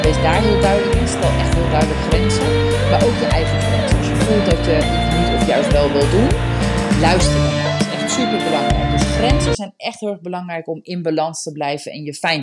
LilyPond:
<<
  \new Staff \with { instrumentName = "Lead electric guitar" } { \time 4/4 \key d \minor \tempo 4 = 100 c''8 bes'4 r2 a'8 | bes'8 d''4 e''4 r8 d''4 | f''8 f''4 r2 r8 | d''8. e''8. f''4. d''8. bes'16 | }
  \new Staff \with { instrumentName = "Overdriven electric guitar" } { \clef bass \time 4/4 \key d \minor <c g bes e'>8 <c g bes e'>8 <c g bes e'>8 <c g bes e'>8 <c g bes e'>8 <c g bes e'>8 <c g bes e'>8 <g, d g bes d'>8 | <g, d g bes d'>8 <g, d g bes d'>8 <g, d g bes d'>8 <g, d g bes d'>8 <g, d g bes d'>8 <g, d g bes d'>8 <g, d g bes d'>8 <bes, d f bes d'>8 | <bes, d f bes d'>8 <bes, d f bes d'>8 <bes, d f bes d'>8 <bes, d f bes d'>8 <bes, d f bes d'>8 <bes, d f bes d'>8 <bes, d f bes d'>8 <bes, d f bes d'>8 | d8 d8 a8 f'8 d'8 d8 d'8 f'8 | }
  \new Staff \with { instrumentName = "Picked electric bass" } { \clef bass \time 4/4 \key d \minor c,4. e,16 r16 c,8 c,4 g,,8 | g,,4. g,,4 a,,4 bes,,8~ | bes,,4. d,16 r16 bes,,8 bes,,4 bes,,8 | d,8 r2 c,4 c,8 | }
  \new DrumStaff \with { instrumentName = "Drums" } \drummode { \time 4/4 <hh bd>8 hh8 <hh sn>8 <hh bd>8 hh8 <hh bd>8 <hh sn>8 <hh bd>8 | hh8 hh8 <hh sn>8 <hh bd>8 hh8 <hh bd>8 <hh sn>8 <hh bd>8 | hh8 hh8 <hh sn>8 <hh bd>8 hh8 <hh bd>8 sn16 sn16 sn16 sn16 | <cymc bd>4 <hho sn>4 hho8 bd8 <hho sn>8 bd8 | }
>>